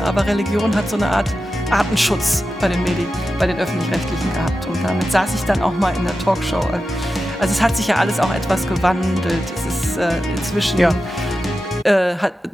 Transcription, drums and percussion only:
0.06 closed hi-hat
0.19 kick, closed hi-hat
0.46 open hi-hat
0.59 closed hi-hat
0.73 snare, closed hi-hat
0.86 closed hi-hat
0.99 open hi-hat
1.13 closed hi-hat
1.26 kick, closed hi-hat
1.53 open hi-hat
1.67 closed hi-hat
1.80 snare, closed hi-hat
1.93 closed hi-hat
2.07 open hi-hat
2.20 closed hi-hat
2.33 kick, closed hi-hat
2.60 open hi-hat
2.74 closed hi-hat
2.87 snare, closed hi-hat
3.00 closed hi-hat
3.14 open hi-hat
3.27 closed hi-hat
3.40 kick, closed hi-hat
3.67 open hi-hat
3.81 closed hi-hat
3.94 snare, closed hi-hat
4.08 closed hi-hat
4.21 snare, open hi-hat
4.34 closed hi-hat
4.47 kick, closed hi-hat
4.74 open hi-hat
4.88 closed hi-hat
5.01 snare, closed hi-hat
5.15 closed hi-hat
5.28 open hi-hat
5.42 closed hi-hat
5.55 kick, closed hi-hat
5.82 open hi-hat
5.95 closed hi-hat
6.09 snare, closed hi-hat
6.22 closed hi-hat
6.35 open hi-hat
6.49 closed hi-hat
6.62 kick, closed hi-hat
6.89 open hi-hat
7.02 closed hi-hat
7.16 snare, closed hi-hat
7.29 closed hi-hat
7.42 open hi-hat
7.56 closed hi-hat
7.69 kick, closed hi-hat
7.96 open hi-hat
8.09 closed hi-hat
8.23 snare, closed hi-hat
8.36 closed hi-hat
8.49 open hi-hat
8.63 closed hi-hat
8.76 kick, closed hi-hat
9.03 open hi-hat
9.16 closed hi-hat
9.30 snare, closed hi-hat
9.43 closed hi-hat
9.57 open hi-hat
9.70 closed hi-hat
9.83 kick, closed hi-hat
10.10 open hi-hat
10.24 closed hi-hat
10.37 snare, closed hi-hat
10.51 closed hi-hat
10.64 open hi-hat
10.77 closed hi-hat
10.90 kick, closed hi-hat
11.17 open hi-hat
11.31 closed hi-hat
11.44 snare, closed hi-hat
11.58 closed hi-hat
11.71 open hi-hat

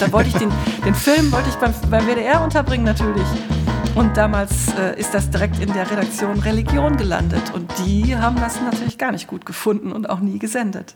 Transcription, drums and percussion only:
0.00 closed hi-hat
0.17 snare
0.33 closed hi-hat
0.50 snare, closed hi-hat
0.66 snare, closed hi-hat
0.82 closed hi-hat
0.99 open hi-hat
1.16 closed hi-hat
1.33 kick, closed hi-hat
1.50 closed hi-hat
1.66 kick, closed hi-hat
1.82 kick, closed hi-hat
2.00 snare, closed hi-hat
2.34 closed hi-hat
2.50 closed hi-hat
2.67 kick, closed hi-hat
2.85 snare
3.00 kick, closed hi-hat
3.17 snare, closed hi-hat
3.34 snare
3.50 snare
3.67 snare
3.84 snare
4.00 kick, closed hi-hat
4.34 kick, closed hi-hat
4.50 kick, closed hi-hat
4.68 snare, closed hi-hat
5.01 closed hi-hat
5.18 closed hi-hat
5.36 closed hi-hat
5.52 snare
5.68 closed hi-hat
5.85 snare, closed hi-hat
6.02 snare, closed hi-hat
6.19 closed hi-hat
6.35 open hi-hat
6.52 closed hi-hat
6.69 kick, closed hi-hat
7.03 kick, closed hi-hat
7.19 kick, closed hi-hat
7.36 snare, closed hi-hat
7.70 closed hi-hat
7.87 closed hi-hat
8.04 kick, closed hi-hat
8.21 snare, closed hi-hat
8.37 kick, closed hi-hat
8.54 snare, closed hi-hat
8.72 snare, closed hi-hat

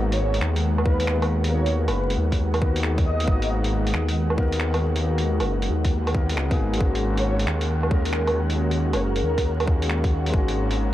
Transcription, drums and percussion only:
0.12 closed hi-hat
0.34 closed hi-hat
0.41 finger snap
0.56 closed hi-hat
0.78 low woodblock
0.85 kick
1.00 closed hi-hat
1.07 finger snap
1.22 closed hi-hat, low woodblock
1.44 closed hi-hat
1.66 closed hi-hat
1.88 closed hi-hat, low woodblock
2.10 closed hi-hat
2.32 kick, closed hi-hat
2.54 closed hi-hat, low woodblock
2.62 kick
2.76 closed hi-hat
2.83 finger snap
2.98 kick, closed hi-hat
3.20 closed hi-hat
3.28 kick
3.42 closed hi-hat
3.64 closed hi-hat
3.87 closed hi-hat
3.94 finger snap
4.08 closed hi-hat
4.30 low woodblock
4.38 kick
4.52 closed hi-hat
4.60 finger snap
4.74 closed hi-hat, low woodblock
4.96 closed hi-hat
5.18 closed hi-hat
5.40 closed hi-hat, low woodblock
5.62 closed hi-hat
5.85 kick, closed hi-hat
6.07 closed hi-hat, low woodblock
6.14 kick
6.29 closed hi-hat
6.37 finger snap
6.51 kick, closed hi-hat
6.74 closed hi-hat
6.81 kick
6.95 closed hi-hat
7.18 closed hi-hat
7.39 closed hi-hat
7.47 finger snap
7.61 closed hi-hat
7.83 low woodblock
7.91 kick
8.05 closed hi-hat
8.13 finger snap
8.27 closed hi-hat, low woodblock
8.50 closed hi-hat
8.71 closed hi-hat
8.93 closed hi-hat, low woodblock
9.16 closed hi-hat
9.38 kick, closed hi-hat
9.60 closed hi-hat, low woodblock
9.67 kick
9.82 closed hi-hat
9.89 finger snap
10.04 kick, closed hi-hat
10.26 closed hi-hat
10.34 kick
10.48 closed hi-hat
10.71 closed hi-hat

